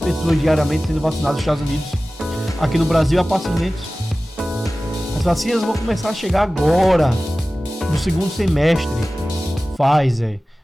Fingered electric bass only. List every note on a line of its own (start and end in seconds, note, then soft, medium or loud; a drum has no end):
0.02 0.14 D2 loud
0.18 0.26 E1 medium
0.45 0.64 E2 medium
0.72 0.81 E2 medium
0.84 0.96 D2 medium
0.99 muted fingered electric bass stroke soft
1.11 1.23 E1 medium
1.26 muted fingered electric bass stroke soft
1.39 1.75 A1 medium
1.93 2.05 A1 loud
2.20 2.32 E1 loud
2.36 2.45 A2 medium
2.63 2.83 A1 medium
2.90 3.10 A1 medium
3.17 3.26 E2 medium
3.45 3.79 A1 medium
3.84 muted fingered electric bass stroke soft
3.99 4.08 A2 medium
4.11 4.23 A1 loud
4.39 4.50 E1 loud
4.54 4.63 A2 medium
4.81 5.01 A1 medium
5.08 5.17 A1 medium
5.20 5.32 E2 medium
5.90 5.99 A2 medium
6.29 6.41 E2 medium
6.57 6.68 D2 loud
6.72 6.81 E1 medium
6.99 7.19 E2 medium
7.27 7.46 E2 loud
7.54 7.63 B1 medium
7.81 8.16 E2 medium
8.21 muted fingered electric bass stroke soft
8.36 8.45 E1 medium
8.48 8.59 E2 loud
8.75 8.87 D2 loud
8.91 8.99 E1 medium
9.18 9.37 E2 medium
9.45 9.54 E2 loud
9.57 9.68 D2 loud
9.72 muted fingered electric bass stroke soft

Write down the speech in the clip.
pessoas diariamente sendo vacinadas nos Estados Unidos. Aqui no Brasil, a passos lentos. As vacinas vão começar a chegar agora, no segundo semestre. Pfizer,